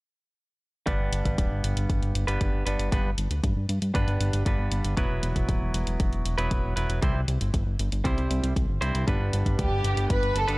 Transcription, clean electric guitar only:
0.86 2.25 G2 medium
0.86 2.25 G3 medium
0.86 2.25 B3 medium
0.86 2.25 D4 medium
0.86 2.25 B4 medium
2.27 2.63 G2 medium
2.27 2.63 G3 medium
2.27 2.63 B3 medium
2.27 2.63 D4 medium
2.27 2.63 B4 medium
2.66 2.89 G2 medium
2.66 2.89 G3 medium
2.66 2.89 B3 medium
2.66 2.89 D4 medium
2.66 2.89 B4 medium
2.91 3.10 G2 medium
2.91 3.10 G3 medium
2.91 3.10 B3 medium
2.91 3.10 D4 medium
2.91 3.10 B4 medium
3.94 4.43 G2 medium
3.94 4.43 G3 medium
3.94 4.43 B3 medium
3.94 4.43 D4 medium
3.94 4.43 B4 medium
4.45 4.94 G2 medium
4.45 4.94 G3 medium
4.45 4.94 B3 medium
4.45 4.94 D4 medium
4.45 4.94 B4 medium
4.97 6.35 F#3 medium
4.97 6.35 B3 medium
4.97 6.35 E4 medium
4.97 6.35 B4 medium
6.38 6.74 F#3 medium
6.38 6.74 B3 medium
6.38 6.74 E4 medium
6.38 6.74 B4 medium
6.76 6.99 F#3 medium
6.76 6.99 B3 medium
6.76 6.99 E4 medium
6.76 6.99 B4 medium
7.02 7.20 C3 medium
7.02 7.20 G3 medium
7.02 7.20 C4 medium
7.02 7.20 E4 medium
7.02 7.20 C5 medium
8.04 8.53 C3 medium
8.04 8.53 G3 medium
8.04 8.53 C4 medium
8.04 8.53 E4 medium
8.04 8.53 C5 medium
8.81 9.04 G2 medium
8.81 9.04 G3 medium
8.81 9.04 C4 medium
8.81 9.04 E4 medium
8.81 9.04 C5 medium
9.07 10.45 G2 medium
9.07 10.45 G3 medium
9.07 10.45 B3 medium
9.07 10.45 D4 medium
9.07 10.45 B4 medium
10.48 10.57 G2 medium
10.48 10.57 G3 medium
10.48 10.57 B3 medium
10.48 10.57 D4 medium
10.48 10.57 B4 medium

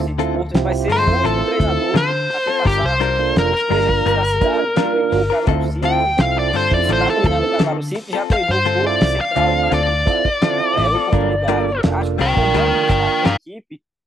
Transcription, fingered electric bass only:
0.00 0.50 D2 medium
0.54 0.86 C2 medium
0.89 1.05 G2 medium
1.08 1.23 F2 medium
1.25 1.41 A1 loud
1.60 1.76 D2 medium
1.94 2.27 D3 medium
2.66 2.82 G1 loud
2.83 3.32 C2 medium
3.36 3.52 F1 medium
3.70 4.03 G1 medium
4.06 4.38 G1 loud
5.12 5.29 G1 medium
5.48 6.14 D2 medium
6.18 6.50 C2 medium
6.53 6.70 G2 medium
6.72 6.87 F2 medium
6.89 7.05 A1 medium
7.24 7.41 D2 medium
7.60 7.92 D3 medium
8.49 8.97 G2 medium
9.01 9.17 C2 medium
9.36 9.68 D2 medium
9.72 10.04 D2 loud
10.78 10.94 A1 medium
11.13 11.79 G1 medium
11.84 12.16 F1 medium
12.19 12.35 C2 medium
12.37 12.53 A#1 medium
12.54 12.71 D2 loud
12.90 13.06 G1 medium
13.25 13.38 G2 medium

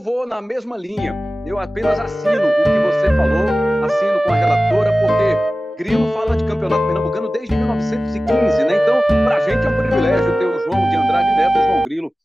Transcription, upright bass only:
0.97 2.06 G1 medium
2.65 2.78 D2 medium
3.06 3.85 D2 medium
4.28 5.32 A1 medium
5.88 6.01 D#2 medium
6.28 7.06 D#2 medium
7.49 8.53 D2 medium
9.09 9.22 D2 medium
9.50 10.29 A1 medium
10.72 11.82 G1 medium

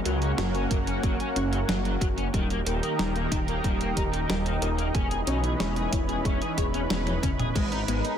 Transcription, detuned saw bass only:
0.06 0.34 C#2 medium
0.39 0.66 F#1 medium
0.71 0.99 F#1 medium
1.03 1.17 F#1 medium
1.36 1.64 F#1 loud
1.69 1.97 F#1 medium
2.01 2.29 F#1 medium
2.34 2.62 D#1 loud
2.66 2.80 D#1 loud
2.99 3.27 D#1 medium
3.32 3.60 D#1 loud
3.64 3.92 D#1 medium
3.97 4.25 D#1 medium
4.29 4.57 D#1 loud
4.62 4.90 D#1 medium
4.95 5.23 E1 medium
5.27 5.55 B1 medium
5.60 5.88 E1 medium
5.92 6.20 E1 medium
6.25 6.39 E1 medium
6.58 6.86 E1 medium
6.90 7.18 E1 medium
7.23 7.51 E1 medium
7.55 7.83 G#1 loud
7.88 8.02 G#1 loud

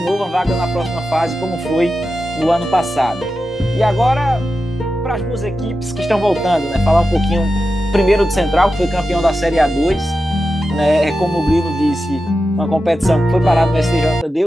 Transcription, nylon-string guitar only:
0.00 0.41 A#2 medium
0.00 0.41 D#3 medium
0.00 0.41 G3 soft
0.00 0.46 A#3 soft
0.00 0.41 D#4 soft
0.06 0.46 G4 medium
0.45 2.03 A#2 medium
0.45 0.86 F3 medium
0.45 1.26 C4 soft
0.45 2.81 F4 soft
0.45 1.65 A#4 medium
0.86 3.99 F3 soft
1.26 2.43 C4 soft
1.65 3.21 A#4 medium
2.04 3.56 A#2 medium
2.43 2.62 A#3 soft
2.62 3.61 C4 soft
2.82 5.98 F4 soft
3.21 4.43 A#4 medium
3.60 5.18 A#2 medium
3.99 7.15 F3 soft
4.40 5.57 C4 soft
4.80 6.35 A#4 medium
5.19 6.72 A#2 medium
5.58 6.71 C4 soft
5.98 6.72 F4 medium
6.36 7.94 A#4 medium
6.75 9.90 G2 medium
7.15 9.86 G3 soft
7.56 8.72 A#3 soft
7.95 9.50 A#4 medium
8.33 9.86 D3 medium
8.74 10.69 A#3 soft
9.12 9.86 F4 medium
9.52 9.86 A#4 medium
9.91 11.43 D#3 medium
10.30 11.43 G3 soft
10.71 11.48 A#3 soft
11.09 11.48 G4 medium
11.48 12.26 F3 medium
11.87 13.00 C4 soft
12.26 12.64 G3 medium
12.64 13.04 A3 soft
13.05 14.21 A#2 medium
13.05 14.21 F4 medium
13.44 14.21 D4 medium
13.83 14.21 F3 medium

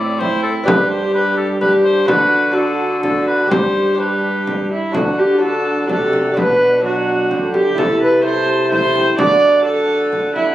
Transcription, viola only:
0.00 0.16 E4 medium
0.20 0.69 E4 medium
0.67 1.61 G4 medium
1.62 2.10 G4 medium
2.09 2.55 F#4 medium
2.56 3.02 F#4 medium
3.04 3.53 F#4 medium
3.52 3.99 G4 medium
4.00 4.70 G4 medium
4.71 4.96 E4 medium
4.94 5.20 F#4 medium
5.19 5.42 G4 medium
5.42 5.89 A4 medium
5.90 6.36 A4 medium
6.38 6.84 B4 medium
6.84 7.53 F#4 medium
7.55 7.80 G4 medium
7.78 8.01 A4 medium
8.02 8.23 B4 medium
8.24 8.71 C5 medium
8.71 9.17 C5 medium
9.18 9.64 D5 medium
9.65 10.34 A4 medium
10.36 10.54 E4 medium

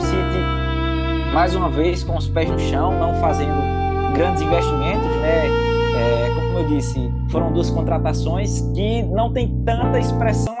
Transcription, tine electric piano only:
0.00 2.41 C3 medium
0.00 2.42 C4 medium
0.00 2.42 D4 medium
0.00 2.43 E4 medium
0.05 2.44 A#4 medium
2.43 4.86 F3 medium
2.43 4.86 C4 medium
2.43 4.87 D#4 medium
2.48 4.88 G4 medium
2.48 4.89 A4 medium
4.89 7.31 A#2 medium
4.89 7.31 A#3 medium
4.89 7.32 C4 medium
4.93 7.33 D4 medium
4.93 7.34 A5 medium
7.33 9.75 A#2 medium
7.33 9.76 A#3 medium
7.33 9.77 C4 medium
7.38 9.78 D4 medium
7.38 9.79 A4 medium
9.78 10.47 A#2 medium
9.78 10.47 A#3 medium
9.78 10.47 C4 medium
9.83 10.47 D4 medium
9.83 10.47 A4 medium

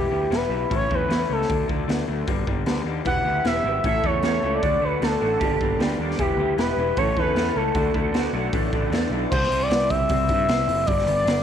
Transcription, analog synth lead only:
0.00 0.36 G4 medium
0.35 0.72 B4 medium
0.75 0.96 C#5 loud
0.94 1.31 B4 loud
1.32 1.68 A4 medium
3.07 3.48 F#5 loud
3.46 3.85 E5 loud
3.87 4.07 E5 loud
4.05 4.24 C#5 loud
4.25 4.56 C#5 medium
4.54 4.86 D5 loud
4.84 5.05 B4 medium
5.04 5.81 A4 medium
6.19 6.56 G4 medium
6.59 6.99 B4 loud
6.98 7.17 C#5 loud
7.18 7.58 B4 loud
7.56 7.95 A4 medium
9.31 9.64 C5 loud
9.62 9.91 D5 loud
9.90 10.88 E5 loud
10.86 11.15 D5 loud
11.15 11.43 D5 medium

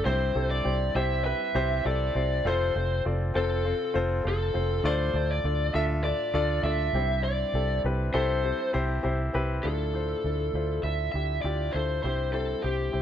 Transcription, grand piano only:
0.05 0.92 G2 medium
0.05 0.29 C4 loud
0.05 0.29 E4 medium
0.05 0.29 G4 medium
0.05 0.29 C5 loud
0.35 0.58 C4 medium
0.35 0.59 E4 medium
0.35 0.59 G4 medium
0.35 0.59 A4 medium
0.64 0.88 C4 medium
0.64 0.88 E4 medium
0.64 0.88 G4 medium
0.64 0.89 C5 medium
0.95 1.18 C4 medium
0.95 1.19 E4 medium
0.95 1.19 G4 medium
0.95 1.19 C5 medium
1.24 1.48 C4 medium
1.24 1.48 E4 medium
1.24 1.49 G4 medium
1.24 1.49 B4 medium
1.54 1.78 C4 medium
1.54 1.78 E4 medium
1.54 1.79 G4 medium
1.54 1.79 C5 loud
1.85 2.08 C4 medium
1.85 2.08 E4 medium
1.85 2.09 G4 medium
1.85 2.09 A4 medium
2.14 2.38 C4 medium
2.14 2.39 E4 medium
2.14 2.39 G4 medium
2.14 2.39 C5 medium
2.45 3.31 C3 medium
2.45 2.68 C4 medium
2.45 2.69 F4 medium
2.45 2.69 A4 medium
2.45 2.69 C5 loud
2.75 2.98 C4 medium
2.75 2.99 F4 medium
2.75 2.99 A4 medium
2.75 2.99 C5 medium
3.05 3.28 C4 medium
3.05 3.29 F4 medium
3.05 3.29 A4 medium
3.05 3.29 D5 medium
3.34 3.58 C4 loud
3.34 3.58 F4 medium
3.34 3.58 A4 medium
3.34 3.59 C5 medium
3.65 3.88 C4 medium
3.65 3.88 F4 medium
3.65 3.89 A4 medium
3.65 3.89 C5 medium
3.94 4.18 C4 medium
3.94 4.18 F4 medium
3.94 4.18 A4 medium
3.94 4.18 C5 loud
4.24 4.48 C4 medium
4.24 4.48 F4 medium
4.24 4.48 A4 medium
4.24 4.48 C5 medium
4.53 4.77 C4 medium
4.53 4.78 F4 medium
4.53 4.78 A4 medium
4.53 4.78 C5 medium
4.84 5.71 A2 medium
4.84 5.08 D4 loud
4.84 5.08 F4 medium
4.84 5.08 A4 medium
4.84 5.08 D5 loud
5.14 5.38 D4 medium
5.14 5.38 F4 medium
5.14 5.38 A4 medium
5.14 5.39 D5 medium
5.44 5.68 D4 medium
5.44 5.68 F4 medium
5.44 5.68 A4 medium
5.44 5.68 D5 medium
5.74 5.98 D4 medium
5.74 5.98 F4 medium
5.74 5.98 A4 medium
5.74 5.98 E5 loud
6.04 6.27 D4 medium
6.04 6.28 F4 medium
6.04 6.28 A4 medium
6.04 6.28 D5 medium
6.34 6.57 D4 medium
6.34 6.57 F4 medium
6.34 6.58 A4 medium
6.34 6.58 D5 loud
6.64 6.88 D4 medium
6.64 6.88 F4 medium
6.64 6.88 A4 medium
6.64 6.88 D5 medium
6.94 7.81 G2 medium
6.94 7.42 C4 medium
6.94 7.43 E4 medium
6.94 7.43 G4 medium
6.94 7.43 C5 medium
7.54 7.77 C4 medium
7.54 7.78 E4 medium
7.54 7.78 G4 medium
7.54 7.78 A4 medium
7.85 8.08 C4 medium
7.85 8.08 E4 medium
7.85 8.08 G4 medium
7.85 8.08 B4 medium
8.13 8.37 C4 medium
8.13 8.37 E4 medium
8.13 8.37 G4 medium
8.13 8.38 A4 loud
8.43 8.67 C4 medium
8.43 8.67 E4 medium
8.43 8.68 G4 medium
8.43 8.68 C5 medium
8.73 8.97 C4 medium
8.73 8.97 E4 medium
8.73 8.97 G4 medium
8.73 8.98 C5 loud
9.03 9.27 C4 medium
9.03 9.27 E4 medium
9.03 9.27 G4 medium
9.03 9.28 C5 medium
9.33 9.57 C4 medium
9.33 9.58 E4 medium
9.33 9.58 G4 medium
9.33 9.58 B4 medium
9.64 10.50 A2 soft
9.64 9.87 D4 medium
9.64 9.88 E4 medium
9.64 9.88 F4 medium
9.64 9.88 A4 medium
9.94 10.17 D4 medium
9.94 10.18 E4 medium
9.94 10.18 F4 medium
9.94 10.18 C5 medium
10.24 10.48 D4 medium
10.24 10.48 E4 soft
10.24 10.48 F4 soft
10.24 10.48 A4 medium
10.54 10.78 D4 medium
10.54 10.78 E4 medium
10.54 10.78 F4 medium
10.54 10.78 C5 medium
10.84 11.08 D4 soft
10.84 11.08 E4 medium
10.84 11.08 F4 soft
10.84 11.08 A4 medium
11.14 11.37 D4 medium
11.14 11.38 E4 medium
11.14 11.38 F4 soft
11.14 11.38 G4 medium
11.44 11.67 D4 medium
11.44 11.68 E4 medium
11.44 11.68 F4 medium
11.44 11.68 G4 medium
11.74 11.98 D4 medium
11.74 11.98 E4 medium
11.74 11.98 F4 medium
11.74 11.98 A4 medium
12.04 12.91 G2 medium
12.04 12.28 C4 medium
12.04 12.28 E4 medium
12.04 12.28 G4 medium
12.04 12.28 C5 medium
12.33 12.57 C4 medium
12.33 12.57 E4 medium
12.33 12.57 G4 medium
12.33 12.58 C5 medium
12.63 12.87 C4 medium
12.63 12.87 E4 soft
12.63 12.88 G4 medium
12.63 12.88 C5 medium
12.92 13.02 C4 medium
12.92 13.02 E4 medium
12.92 13.02 G4 soft
12.92 13.02 C5 medium

